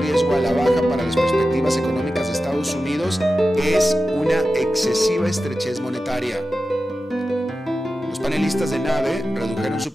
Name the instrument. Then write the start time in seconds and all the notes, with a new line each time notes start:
nylon-string guitar
Already playing: F2
0.14 B4
0.31 G4
0.48 B3
0.66 B4
0.83 B3
0.99 E2
1.17 C5
1.33 G4
1.51 C4
1.66 C5
1.83 C4
1.99 F2
2.16 D5
2.34 C5
2.52 D4
2.68 D5
2.85 D4
3.03 F#2
3.20 D#5
3.38 A4
3.56 D#4
3.73 D#5
3.90 D#4
4.08 A4
4.26 B4
4.45 A4
4.62 D#4
4.83 A3
5.01 A4
5.18 G2
5.37 D5
5.56 B4
5.76 D4
5.95 D5
6.13 D4
6.33 B4
6.52 C5
6.70 B4
6.90 D4
7.10 B3
7.29 B4
7.48 C3
7.66 E4
7.85 F4
8.02 E4
8.20 G4
8.36 G3
8.54 G4
8.71 E4
8.88 E5
9.06 E4
9.24 G3
9.41 E4
9.57 A2
9.74 C4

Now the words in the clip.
riesgo a la baja para las perspectivas económicas de Estados Unidos es una excesiva estrechez monetaria. Los panelistas de NAVE redujeron su